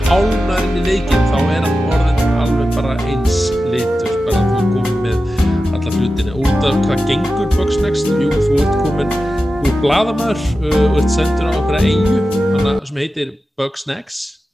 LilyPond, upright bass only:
\new Staff \with { instrumentName = "Upright bass" } { \clef bass \time 4/4 \key bes \mixolydian \tempo 4 = 112 f,,2 bes,,8 f,4 bes,,8 | \key bes \major bes,,2 f,8 f,4 bes,,8 | a,,2 e,8 e,4 a,,8 | aes,,2 ees,8 ees,4 aes,,8 |
g,,2 d,8 d,4 b,,8 | c,2 g,8 g,4 c,8 | }